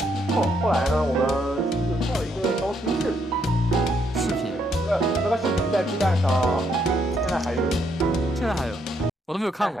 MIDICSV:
0, 0, Header, 1, 5, 480
1, 0, Start_track
1, 0, Tempo, 428571
1, 482, Time_signature, 3, 2, 24, 8
1, 10188, End_track
2, 0, Start_track
2, 0, Title_t, "Grand piano"
2, 0, Program_c, 0, 0
2, 24, Note_on_c, 0, 79, 84
2, 317, Note_on_c, 0, 53, 80
2, 320, Note_on_c, 0, 65, 86
2, 321, Note_on_c, 0, 63, 62
2, 322, Note_on_c, 0, 58, 72
2, 327, Note_off_c, 0, 79, 0
2, 351, Note_on_c, 0, 81, 86
2, 462, Note_off_c, 0, 53, 0
2, 464, Note_off_c, 0, 63, 0
2, 464, Note_off_c, 0, 65, 0
2, 465, Note_off_c, 0, 58, 0
2, 491, Note_off_c, 0, 81, 0
2, 527, Note_on_c, 0, 82, 90
2, 661, Note_off_c, 0, 82, 0
2, 681, Note_on_c, 0, 77, 81
2, 817, Note_off_c, 0, 77, 0
2, 840, Note_on_c, 0, 73, 78
2, 978, Note_off_c, 0, 73, 0
2, 1010, Note_on_c, 0, 70, 75
2, 1285, Note_on_c, 0, 56, 90
2, 1285, Note_on_c, 0, 67, 80
2, 1287, Note_on_c, 0, 61, 82
2, 1292, Note_on_c, 0, 72, 98
2, 1301, Note_off_c, 0, 70, 0
2, 1427, Note_off_c, 0, 56, 0
2, 1427, Note_off_c, 0, 67, 0
2, 1428, Note_off_c, 0, 61, 0
2, 1431, Note_off_c, 0, 72, 0
2, 1483, Note_on_c, 0, 73, 76
2, 1764, Note_on_c, 0, 53, 71
2, 1767, Note_on_c, 0, 58, 70
2, 1769, Note_on_c, 0, 65, 79
2, 1770, Note_on_c, 0, 63, 68
2, 1911, Note_off_c, 0, 73, 0
2, 2371, Note_off_c, 0, 53, 0
2, 2373, Note_off_c, 0, 58, 0
2, 2374, Note_off_c, 0, 63, 0
2, 2374, Note_off_c, 0, 65, 0
2, 2725, Note_on_c, 0, 55, 89
2, 2733, Note_on_c, 0, 60, 68
2, 2734, Note_on_c, 0, 65, 73
2, 2734, Note_on_c, 0, 70, 92
2, 2868, Note_off_c, 0, 55, 0
2, 2872, Note_off_c, 0, 60, 0
2, 2872, Note_off_c, 0, 65, 0
2, 2872, Note_off_c, 0, 70, 0
2, 3203, Note_on_c, 0, 58, 66
2, 3205, Note_on_c, 0, 52, 71
2, 3205, Note_on_c, 0, 63, 73
2, 3210, Note_on_c, 0, 66, 79
2, 3716, Note_on_c, 0, 83, 102
2, 3811, Note_off_c, 0, 58, 0
2, 3812, Note_off_c, 0, 52, 0
2, 3812, Note_off_c, 0, 63, 0
2, 3815, Note_off_c, 0, 66, 0
2, 3855, Note_off_c, 0, 83, 0
2, 3889, Note_on_c, 0, 82, 80
2, 4158, Note_on_c, 0, 54, 91
2, 4163, Note_on_c, 0, 64, 74
2, 4164, Note_on_c, 0, 59, 82
2, 4169, Note_on_c, 0, 68, 98
2, 4181, Note_off_c, 0, 82, 0
2, 4191, Note_on_c, 0, 79, 92
2, 4304, Note_off_c, 0, 54, 0
2, 4307, Note_off_c, 0, 59, 0
2, 4307, Note_off_c, 0, 64, 0
2, 4310, Note_off_c, 0, 68, 0
2, 4332, Note_off_c, 0, 79, 0
2, 4354, Note_on_c, 0, 80, 90
2, 4643, Note_on_c, 0, 52, 67
2, 4649, Note_on_c, 0, 58, 61
2, 4649, Note_on_c, 0, 63, 64
2, 4650, Note_on_c, 0, 66, 78
2, 4653, Note_off_c, 0, 80, 0
2, 4669, Note_on_c, 0, 78, 81
2, 4811, Note_off_c, 0, 78, 0
2, 4831, Note_on_c, 0, 76, 83
2, 5132, Note_off_c, 0, 76, 0
2, 5144, Note_on_c, 0, 73, 82
2, 5251, Note_off_c, 0, 52, 0
2, 5253, Note_off_c, 0, 58, 0
2, 5253, Note_off_c, 0, 63, 0
2, 5254, Note_off_c, 0, 66, 0
2, 5288, Note_off_c, 0, 73, 0
2, 5312, Note_on_c, 0, 71, 83
2, 5601, Note_on_c, 0, 59, 80
2, 5604, Note_on_c, 0, 54, 78
2, 5605, Note_on_c, 0, 64, 79
2, 5608, Note_on_c, 0, 68, 92
2, 5612, Note_off_c, 0, 71, 0
2, 5624, Note_on_c, 0, 75, 104
2, 5745, Note_off_c, 0, 59, 0
2, 5747, Note_off_c, 0, 54, 0
2, 5747, Note_off_c, 0, 64, 0
2, 5749, Note_off_c, 0, 68, 0
2, 5768, Note_off_c, 0, 75, 0
2, 5785, Note_on_c, 0, 76, 101
2, 6079, Note_on_c, 0, 56, 81
2, 6085, Note_on_c, 0, 61, 70
2, 6085, Note_on_c, 0, 66, 72
2, 6088, Note_off_c, 0, 76, 0
2, 6089, Note_on_c, 0, 70, 95
2, 6100, Note_on_c, 0, 73, 93
2, 6246, Note_off_c, 0, 73, 0
2, 6263, Note_on_c, 0, 75, 94
2, 6567, Note_off_c, 0, 75, 0
2, 6587, Note_on_c, 0, 68, 61
2, 6688, Note_off_c, 0, 56, 0
2, 6691, Note_off_c, 0, 61, 0
2, 6691, Note_off_c, 0, 66, 0
2, 6693, Note_off_c, 0, 70, 0
2, 6729, Note_off_c, 0, 68, 0
2, 6753, Note_on_c, 0, 71, 75
2, 7052, Note_off_c, 0, 71, 0
2, 7058, Note_on_c, 0, 75, 95
2, 7196, Note_on_c, 0, 56, 70
2, 7198, Note_on_c, 0, 61, 62
2, 7199, Note_on_c, 0, 66, 68
2, 7202, Note_on_c, 0, 70, 75
2, 7205, Note_off_c, 0, 75, 0
2, 7243, Note_on_c, 0, 76, 79
2, 7490, Note_off_c, 0, 56, 0
2, 7491, Note_off_c, 0, 61, 0
2, 7491, Note_off_c, 0, 66, 0
2, 7493, Note_off_c, 0, 70, 0
2, 7498, Note_on_c, 0, 79, 79
2, 7518, Note_off_c, 0, 79, 0
2, 7536, Note_off_c, 0, 76, 0
2, 7550, Note_on_c, 0, 80, 110
2, 7681, Note_on_c, 0, 54, 89
2, 7683, Note_on_c, 0, 64, 79
2, 7685, Note_on_c, 0, 68, 95
2, 7687, Note_on_c, 0, 59, 80
2, 7690, Note_off_c, 0, 80, 0
2, 7718, Note_on_c, 0, 78, 86
2, 7972, Note_off_c, 0, 54, 0
2, 7973, Note_off_c, 0, 64, 0
2, 7974, Note_off_c, 0, 68, 0
2, 7975, Note_off_c, 0, 59, 0
2, 8014, Note_off_c, 0, 78, 0
2, 8028, Note_on_c, 0, 75, 106
2, 8115, Note_off_c, 0, 75, 0
2, 8475, Note_on_c, 0, 56, 82
2, 8482, Note_on_c, 0, 61, 71
2, 8482, Note_on_c, 0, 66, 78
2, 8484, Note_on_c, 0, 70, 85
2, 8621, Note_off_c, 0, 56, 0
2, 8625, Note_off_c, 0, 61, 0
2, 8625, Note_off_c, 0, 66, 0
2, 8626, Note_off_c, 0, 70, 0
2, 8962, Note_on_c, 0, 54, 88
2, 8964, Note_on_c, 0, 49, 92
2, 8967, Note_on_c, 0, 64, 107
2, 8970, Note_on_c, 0, 59, 91
2, 9569, Note_off_c, 0, 54, 0
2, 9570, Note_off_c, 0, 49, 0
2, 9571, Note_off_c, 0, 64, 0
2, 9573, Note_off_c, 0, 59, 0
2, 10075, Note_on_c, 0, 58, 52
2, 10075, Note_on_c, 0, 63, 54
2, 10077, Note_on_c, 0, 52, 54
2, 10079, Note_on_c, 0, 68, 66
2, 10119, Note_on_c, 0, 75, 80
2, 10188, Note_off_c, 0, 52, 0
2, 10188, Note_off_c, 0, 58, 0
2, 10188, Note_off_c, 0, 63, 0
2, 10188, Note_off_c, 0, 68, 0
2, 10188, Note_off_c, 0, 75, 0
2, 10188, End_track
3, 0, Start_track
3, 0, Title_t, "Upright bass"
3, 0, Program_c, 1, 32
3, 5, Note_on_c, 1, 43, 84
3, 470, Note_off_c, 1, 43, 0
3, 483, Note_on_c, 1, 41, 83
3, 949, Note_off_c, 1, 41, 0
3, 968, Note_on_c, 1, 39, 94
3, 1432, Note_off_c, 1, 39, 0
3, 1442, Note_on_c, 1, 37, 87
3, 1743, Note_off_c, 1, 37, 0
3, 1928, Note_on_c, 1, 34, 80
3, 2392, Note_off_c, 1, 34, 0
3, 2409, Note_on_c, 1, 32, 100
3, 2707, Note_off_c, 1, 32, 0
3, 2888, Note_on_c, 1, 36, 77
3, 3352, Note_off_c, 1, 36, 0
3, 3359, Note_on_c, 1, 37, 86
3, 3827, Note_off_c, 1, 37, 0
3, 3847, Note_on_c, 1, 34, 94
3, 4311, Note_off_c, 1, 34, 0
3, 4327, Note_on_c, 1, 35, 80
3, 4792, Note_off_c, 1, 35, 0
3, 4807, Note_on_c, 1, 37, 93
3, 5271, Note_off_c, 1, 37, 0
3, 5284, Note_on_c, 1, 40, 90
3, 5749, Note_off_c, 1, 40, 0
3, 5767, Note_on_c, 1, 42, 79
3, 6231, Note_off_c, 1, 42, 0
3, 6238, Note_on_c, 1, 44, 98
3, 6706, Note_off_c, 1, 44, 0
3, 6725, Note_on_c, 1, 42, 110
3, 7189, Note_off_c, 1, 42, 0
3, 7198, Note_on_c, 1, 40, 94
3, 7666, Note_off_c, 1, 40, 0
3, 7677, Note_on_c, 1, 37, 92
3, 8145, Note_off_c, 1, 37, 0
3, 8153, Note_on_c, 1, 39, 104
3, 8623, Note_off_c, 1, 39, 0
3, 8644, Note_on_c, 1, 40, 97
3, 9108, Note_off_c, 1, 40, 0
3, 9117, Note_on_c, 1, 37, 88
3, 9585, Note_off_c, 1, 37, 0
3, 9598, Note_on_c, 1, 39, 89
3, 10065, Note_off_c, 1, 39, 0
3, 10077, Note_on_c, 1, 46, 83
3, 10188, Note_off_c, 1, 46, 0
3, 10188, End_track
4, 0, Start_track
4, 0, Title_t, "Muted upright bass strokes"
4, 1767, Note_on_c, 9, 29, 42
4, 1879, Note_off_c, 9, 29, 0
4, 2730, Note_on_c, 9, 29, 37
4, 2842, Note_off_c, 9, 29, 0
4, 10188, End_track
5, 0, Start_track
5, 0, Title_t, "Drums"
5, 0, Note_on_c, 9, 44, 68
5, 0, Note_on_c, 9, 51, 84
5, 110, Note_off_c, 9, 44, 0
5, 110, Note_off_c, 9, 51, 0
5, 161, Note_on_c, 9, 38, 30
5, 273, Note_off_c, 9, 38, 0
5, 322, Note_on_c, 9, 38, 46
5, 325, Note_on_c, 9, 51, 49
5, 434, Note_off_c, 9, 38, 0
5, 437, Note_off_c, 9, 51, 0
5, 482, Note_on_c, 9, 51, 63
5, 594, Note_off_c, 9, 51, 0
5, 809, Note_on_c, 9, 38, 57
5, 921, Note_off_c, 9, 38, 0
5, 961, Note_on_c, 9, 44, 63
5, 961, Note_on_c, 9, 51, 76
5, 1073, Note_off_c, 9, 44, 0
5, 1073, Note_off_c, 9, 51, 0
5, 1444, Note_on_c, 9, 51, 67
5, 1556, Note_off_c, 9, 51, 0
5, 1923, Note_on_c, 9, 51, 62
5, 2035, Note_off_c, 9, 51, 0
5, 2246, Note_on_c, 9, 38, 70
5, 2358, Note_off_c, 9, 38, 0
5, 2405, Note_on_c, 9, 44, 62
5, 2405, Note_on_c, 9, 51, 84
5, 2517, Note_off_c, 9, 44, 0
5, 2517, Note_off_c, 9, 51, 0
5, 2731, Note_on_c, 9, 51, 50
5, 2732, Note_on_c, 9, 38, 55
5, 2843, Note_off_c, 9, 51, 0
5, 2844, Note_off_c, 9, 38, 0
5, 2887, Note_on_c, 9, 51, 67
5, 2999, Note_off_c, 9, 51, 0
5, 3047, Note_on_c, 9, 38, 30
5, 3159, Note_off_c, 9, 38, 0
5, 3206, Note_on_c, 9, 38, 45
5, 3318, Note_off_c, 9, 38, 0
5, 3367, Note_on_c, 9, 51, 66
5, 3479, Note_off_c, 9, 51, 0
5, 3849, Note_on_c, 9, 44, 54
5, 3849, Note_on_c, 9, 51, 77
5, 3961, Note_off_c, 9, 44, 0
5, 3961, Note_off_c, 9, 51, 0
5, 4174, Note_on_c, 9, 51, 49
5, 4175, Note_on_c, 9, 38, 48
5, 4286, Note_off_c, 9, 51, 0
5, 4287, Note_off_c, 9, 38, 0
5, 4328, Note_on_c, 9, 51, 79
5, 4440, Note_off_c, 9, 51, 0
5, 4655, Note_on_c, 9, 38, 34
5, 4767, Note_off_c, 9, 38, 0
5, 4807, Note_on_c, 9, 51, 61
5, 4919, Note_off_c, 9, 51, 0
5, 5287, Note_on_c, 9, 44, 60
5, 5287, Note_on_c, 9, 51, 81
5, 5399, Note_off_c, 9, 44, 0
5, 5399, Note_off_c, 9, 51, 0
5, 5612, Note_on_c, 9, 38, 60
5, 5724, Note_off_c, 9, 38, 0
5, 5767, Note_on_c, 9, 51, 69
5, 5879, Note_off_c, 9, 51, 0
5, 6089, Note_on_c, 9, 38, 42
5, 6201, Note_off_c, 9, 38, 0
5, 6244, Note_on_c, 9, 51, 66
5, 6356, Note_off_c, 9, 51, 0
5, 6402, Note_on_c, 9, 38, 30
5, 6514, Note_off_c, 9, 38, 0
5, 6565, Note_on_c, 9, 38, 50
5, 6677, Note_off_c, 9, 38, 0
5, 6724, Note_on_c, 9, 44, 64
5, 6724, Note_on_c, 9, 51, 86
5, 6836, Note_off_c, 9, 44, 0
5, 6836, Note_off_c, 9, 51, 0
5, 6882, Note_on_c, 9, 38, 30
5, 6994, Note_off_c, 9, 38, 0
5, 7040, Note_on_c, 9, 51, 54
5, 7041, Note_on_c, 9, 38, 50
5, 7152, Note_off_c, 9, 51, 0
5, 7153, Note_off_c, 9, 38, 0
5, 7200, Note_on_c, 9, 51, 68
5, 7312, Note_off_c, 9, 51, 0
5, 7359, Note_on_c, 9, 38, 31
5, 7471, Note_off_c, 9, 38, 0
5, 7521, Note_on_c, 9, 38, 47
5, 7633, Note_off_c, 9, 38, 0
5, 7681, Note_on_c, 9, 51, 74
5, 7793, Note_off_c, 9, 51, 0
5, 8004, Note_on_c, 9, 36, 58
5, 8116, Note_off_c, 9, 36, 0
5, 8159, Note_on_c, 9, 51, 77
5, 8271, Note_off_c, 9, 51, 0
5, 8636, Note_on_c, 9, 44, 78
5, 8636, Note_on_c, 9, 51, 87
5, 8637, Note_on_c, 9, 38, 50
5, 8748, Note_off_c, 9, 44, 0
5, 8748, Note_off_c, 9, 51, 0
5, 8749, Note_off_c, 9, 38, 0
5, 8961, Note_on_c, 9, 51, 52
5, 8963, Note_on_c, 9, 36, 70
5, 9073, Note_off_c, 9, 51, 0
5, 9075, Note_off_c, 9, 36, 0
5, 9119, Note_on_c, 9, 51, 59
5, 9231, Note_off_c, 9, 51, 0
5, 9598, Note_on_c, 9, 44, 63
5, 9598, Note_on_c, 9, 51, 72
5, 9710, Note_off_c, 9, 44, 0
5, 9710, Note_off_c, 9, 51, 0
5, 9763, Note_on_c, 9, 38, 26
5, 9875, Note_off_c, 9, 38, 0
5, 9927, Note_on_c, 9, 38, 41
5, 9927, Note_on_c, 9, 51, 68
5, 10039, Note_off_c, 9, 38, 0
5, 10039, Note_off_c, 9, 51, 0
5, 10188, End_track
0, 0, End_of_file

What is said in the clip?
后后来呢，我们甚至做了一个招新视频。视频。那个那个视频在 B 站上。现在还有，现在还有，我都没有看过。